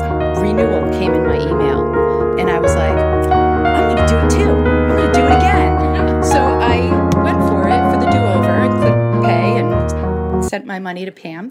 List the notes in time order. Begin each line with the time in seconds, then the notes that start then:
Already playing: D#2 F5
0.09 A#3 D#4 F#4
0.20 D#5
0.36 A#3 D#4 F#4
0.57 A#3 D#4 F#4 C#5
0.82 A#3 D#4 F#4
1.04 A#3 D#4 F#4 B4
1.25 D2 A#4
1.50 A#3 F4 G#4
1.59 G#4
1.74 A#3 F4
1.93 A#3 F4 G#4 A#4
2.20 A#3 F4 G#4
2.43 A#3 F4 G#4
2.64 D#2 C#5
2.89 A#3 D#4 F#4
2.97 D#5
3.12 A#3 D#4 F#4
3.31 A#3 D#4 F#4 F#5
3.56 A#3 D#4 F#4
3.65 F5
3.77 A#3 D#4 F#4
3.97 D#2 D#5
4.22 B3 D#4 G#4
4.45 B3 D#4 G#4
4.65 B3 D#4 G#4 B4
4.90 B3 D#4 G#4
4.98 D#5
5.12 B3 D#4 G#4 F5
5.27 D#2 F#5
5.53 A#3 D#4 F#4
5.77 A#3 D#4 F#4
5.99 A#3 D#4 F#4
6.21 A#3 D#4 F#4
6.31 G#5
6.46 A#3 D#4 F#4
6.67 F2
6.90 G#3 C#4 F4
7.16 G#3 C#4 F4
7.39 G#3 C#4 F4
7.63 G#3 C#4 F4
7.71 F#5
7.84 G#3 C#4 F4
8.07 G#2 F5
8.34 G#3 B3 F4
8.43 D#5
8.58 G#3 B3 F4
8.82 A#2 D5
9.13 G#3 A#3 F4
9.24 F5
9.42 G#3 A#3 F4
9.71 D#2 D#5
10.02 F#3 A#3 F#4
10.32 F#3 A#3 F#4